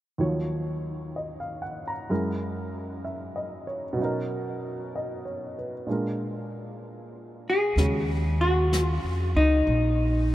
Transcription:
0.18 upright piano D#2 D#3 F3 F#3 C#5
1.16 upright piano D#5
1.40 upright piano F5
1.62 upright piano F#5
1.88 upright piano A#5
2.10 upright piano F#2 F#3 G#3 E4 A#4
3.05 upright piano E5
3.36 upright piano D#5
3.67 upright piano C#5
3.93 upright piano B2 F#3
3.99 upright piano C#4 D#4
4.04 upright piano A#4
4.96 upright piano D#5
5.25 upright piano C#5
5.59 upright piano B4
5.87 upright piano A#2 G#3 D4 F4
5.92 upright piano A#4
7.50 hollow-body jazz guitar G#4
7.76 upright bass D#2, upright piano C#3 G#3 C#4 F#4, brush sweep, snare
8.41 hollow-body jazz guitar F#4
8.73 brush sweep, snare, hi-hat pedal
8.83 hollow-body jazz guitar F4
9.04 upright bass F2
9.35 upright bass C#2, hollow-body jazz guitar D#4
9.67 upright bass A#1, brush sweep

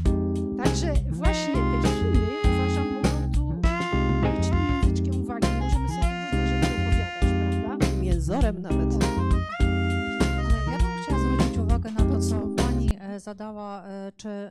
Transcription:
0.05 fingered electric bass F2, tine electric piano G#3 C4 D#4 G4, kick, closed hi-hat
0.36 closed hi-hat
0.52 muted fingered electric bass stroke
0.65 fingered electric bass C2, clean electric guitar D#3 G#3 C4 G#4, snare, closed hi-hat, tambourine
0.95 kick, closed hi-hat
1.11 fingered electric bass F3
1.24 tenor saxophone D#4, kick, closed hi-hat
1.54 fingered electric bass C2, tine electric piano G#3 C4 D#4 G4, tenor saxophone F4, closed hi-hat
1.84 clean electric guitar D#3 G#3 C4 G#4, tenor saxophone G#4, snare, closed hi-hat, tambourine
2.01 fingered electric bass F2
2.14 tenor saxophone G#4, kick, closed hi-hat
2.44 fingered electric bass F2, tine electric piano G#3 C4 D#4 G5, kick, closed hi-hat
2.74 closed hi-hat
2.90 muted fingered electric bass stroke
3.03 fingered electric bass C2, clean electric guitar D#3 G#3 C4 G#4, snare, closed hi-hat, tambourine
3.34 kick, closed hi-hat
3.49 fingered electric bass F3
3.64 tenor saxophone F4, kick, snare
3.80 snare
3.92 fingered electric bass C2, tine electric piano G#3 C4 D#4 G4
4.09 high tom
4.23 clean electric guitar D#3 G#3 C4 G#4, tenor saxophone D#4, mid tom
4.38 fingered electric bass F2
4.53 tenor saxophone F4, floor tom
4.69 floor tom
4.83 fingered electric bass F2, tine electric piano G#3 C4 D#4 G4, kick, closed hi-hat
5.12 closed hi-hat
5.28 muted fingered electric bass stroke
5.42 fingered electric bass C2, clean electric guitar D#3 G#3 C4 F4, harmonica F4, snare, closed hi-hat, tambourine
5.60 harmonica G#4
5.72 harmonica A#4, kick, closed hi-hat
5.88 fingered electric bass F3, harmonica G#4
6.02 harmonica F4, kick, closed hi-hat
6.32 fingered electric bass C2, tine electric piano G#3 C4 D#4 G4, closed hi-hat
6.62 clean electric guitar D#3 G#3 C4 F4, snare, closed hi-hat, tambourine
6.77 fingered electric bass F2
6.92 kick, closed hi-hat
7.22 fingered electric bass F2, tine electric piano G#3 C4 D#4 G4, kick, closed hi-hat
7.52 closed hi-hat
7.66 muted fingered electric bass stroke
7.81 fingered electric bass C2, clean electric guitar D#3 G#3 C4 F4, snare, closed hi-hat, tambourine
8.11 kick, closed hi-hat
8.27 fingered electric bass F3
8.41 kick, closed hi-hat
8.70 fingered electric bass C2, tine electric piano G#3 C4 D#4 G4, closed hi-hat
9.01 clean electric guitar D#3 G#3 C4 F4, harmonica A#4, snare, closed hi-hat, tambourine
9.16 fingered electric bass F2, harmonica C5
9.31 harmonica D#5, kick, closed hi-hat
9.49 harmonica F5
9.59 fingered electric bass F2, tine electric piano G#3 C4 D#4 G4, kick, closed hi-hat
9.90 closed hi-hat
10.07 muted fingered electric bass stroke
10.20 fingered electric bass C2, clean electric guitar D#3 G#3 C4 F4, snare, closed hi-hat, tambourine
10.40 harmonica D#5
10.50 kick, closed hi-hat
10.66 fingered electric bass F3, harmonica A#4
10.79 harmonica A#4, kick, closed hi-hat
11.09 fingered electric bass C2, tine electric piano G#3 C4 D#4 G4, harmonica C5, closed hi-hat
11.39 clean electric guitar D#3 G#3 C4 F4, snare, closed hi-hat, tambourine
11.56 fingered electric bass F2
11.69 kick, closed hi-hat
11.87 snare
11.98 fingered electric bass F2, tine electric piano G#3 C4 D#4 G4, kick, closed hi-hat
12.28 closed hi-hat
12.45 muted fingered electric bass stroke
12.58 fingered electric bass C2, clean electric guitar D#3 G#3 C4 F4, snare, closed hi-hat, tambourine

